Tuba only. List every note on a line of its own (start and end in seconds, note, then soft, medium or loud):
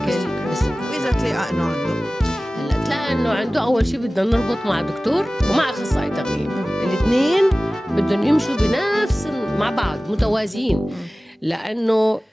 0.25 0.45 G1 medium
0.61 0.71 D2 loud
1.13 1.33 A1 loud
1.49 1.69 E2 loud
1.84 2.04 A1 loud
2.21 2.31 E2 loud
2.72 2.92 A1 loud
3.08 3.28 E2 loud
3.45 3.65 A1 medium
3.80 3.90 E2 loud
4.32 4.52 G1 medium
4.68 4.88 D2 loud
5.04 5.24 G1 medium
5.40 5.50 D2 loud
5.91 6.11 G1 loud
6.27 6.47 D2 loud
6.63 6.83 G1 loud
7.00 7.10 D2 loud
7.50 7.70 A1 loud
7.87 8.07 E2 loud
8.22 8.43 A1 loud
8.59 8.69 E2 loud
9.11 9.30 G1 loud
9.46 9.66 D2 loud
9.82 10.02 G1 medium
10.18 10.28 D2 medium
10.69 10.87 G1 loud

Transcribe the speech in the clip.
بالسكر, بالسكر. وإذا نعم. تلاقى إنه عنده. هلأ تلاقى إنه عنده أول شيء بدنا نربط مع دكتور ومع أخصائي تغذية. الاثنين بدهم يمشوا بنفس مع بعض متوازيين. لأنه